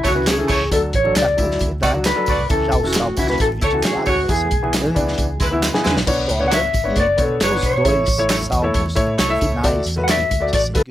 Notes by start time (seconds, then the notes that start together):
0.04 C#2 A3 E4 C#5, kick, snare, closed hi-hat, tambourine, high conga
0.08 F#4
0.14 E3 C#4 B4, high conga
0.27 A3 E4 G#4 C#5, snare, clap, closed hi-hat, tambourine
0.37 E3 C#4 A4
0.48 C#2 A3 E4 C#5, kick, closed hi-hat, tambourine
0.62 low conga
0.71 D2 F#3 D4 A4, kick, closed hi-hat, tambourine, muted conga
0.93 A1 C#5, kick, closed hi-hat
1.04 F#3 D4 A4, high conga
1.16 C#2 D5, snare, clap, closed hi-hat, tambourine
1.29 muted conga, low conga
1.37 D2 F#3 D4 E4, kick, closed hi-hat, tambourine, high conga
1.51 snare
1.59 D2, kick, closed hi-hat, tambourine, muted conga
1.83 C#2 A3 F#4 D5, kick, snare, closed hi-hat, tambourine, high conga
1.93 F#3 D4 F#4, high conga
2.05 A3 F#4 B4 D5, snare, clap, closed hi-hat, tambourine
2.15 F#3 D4 A4, muted conga
2.26 D2 A3 F#4 D5, kick, open hi-hat, tambourine
2.39 C2, low conga
2.49 C#2 E3 C#4 A4, kick, closed hi-hat, tambourine, muted conga
2.72 E1, kick, closed hi-hat, tambourine
2.83 E3 C#4 F#4 A4, high conga
2.93 snare, clap, closed hi-hat, tambourine, muted conga
3.07 muted conga, low conga
3.16 C#2 E3 C#4 E4 F#4, kick, closed hi-hat, tambourine, high conga
3.30 B4, snare
3.38 A1 A4, kick, closed hi-hat, tambourine, muted conga
3.52 muted conga
3.61 C#2 A3 E4 A4 C#5, kick, closed hi-hat, tambourine, high conga
3.72 E3 C#4 F#4, high conga
3.83 A3 E4 G#4 C#5, snare, clap, closed hi-hat, tambourine
3.95 E3 C#4 F#4, muted fingered electric bass stroke, muted conga
4.06 D2 A3 E4 F#4 C#5, kick, open hi-hat, tambourine
4.19 low conga
4.28 E2 E3 B3 G#4, kick, closed hi-hat, tambourine, muted conga, low conga
4.43 muted conga
4.51 B1, kick, closed hi-hat, tambourine
4.63 E3 B3 G#4, high conga
4.74 snare, clap, closed hi-hat, tambourine
4.87 low conga
4.95 C#2 E3 B3 D4, kick, closed hi-hat, tambourine, high conga
5.08 snare
5.18 C#2, kick, closed hi-hat, tambourine
5.40 D2 G#3 E4 B4, kick, snare, closed hi-hat, tambourine, high conga
5.51 E3 B3 E4, high conga
5.63 G#3 E4 B4, snare, clap, tambourine
5.73 E3 B3 G#4, snare
5.84 E2 G#3 E4 B4, snare, tambourine
5.97 A#1, snare, low conga
6.07 B1 B3 D4 C#5, kick, crash, tambourine, muted conga
6.19 muted conga
6.29 C#2, closed hi-hat, tambourine
6.39 B3 D4 C#5, high conga
6.48 F#3 D4 C#5 F#5, closed hi-hat
6.52 E5, snare, clap, tambourine
6.63 muted conga, low conga
6.73 G#1, kick, closed hi-hat, tambourine, high conga
6.84 B3 D4 C#5
6.96 F#1 B3 F#4 D5, kick, closed hi-hat, tambourine
7.00 D5
7.07 muted conga
7.17 B2 B3 D4 C#5, kick, closed hi-hat, tambourine, high conga
7.22 A4
7.28 high conga
7.40 F#1 F#3 D4 C#5, snare, clap, closed hi-hat, tambourine
7.44 B4
7.51 B3 D4 C#5
7.62 B2 C#5, kick, closed hi-hat, tambourine
7.73 low conga
7.84 A1 A3 E4 C#5, kick, closed hi-hat, tambourine
8.06 A1, kick, closed hi-hat
8.17 A3 E4 C#5, high conga
8.29 A3 E4 C#5, snare, clap, closed hi-hat, tambourine
8.41 muted conga, low conga
8.51 E2, kick, closed hi-hat, tambourine, high conga
8.62 A3 E4 C#5
8.74 E2 A3 E4 C#5, kick, closed hi-hat, tambourine, muted conga
8.86 muted conga
8.95 A2 A3 E4 C#5, kick, closed hi-hat, tambourine, high conga
9.07 high conga
9.17 C2 A3 E4 C#5, snare, clap, closed hi-hat, tambourine, muted conga
9.28 A3 E4 E5
9.41 C#2, kick, closed hi-hat, tambourine
9.52 low conga
9.63 D2 A3 F#4 D5, kick, closed hi-hat, tambourine
9.86 E2, closed hi-hat
9.96 A3 F#4 B4, high conga
10.04 F#5
10.08 A3 F#4 D5 E5, snare, clap, closed hi-hat, tambourine
10.20 muted conga, low conga
10.29 D2, kick, closed hi-hat, tambourine, high conga
10.40 A3 F#4 D5
10.53 A1 A3 F#4 D5, kick, closed hi-hat, tambourine, muted conga
10.64 muted conga
10.74 D3 A3 F#4 A4 B4, kick, snare, closed hi-hat, tambourine, high conga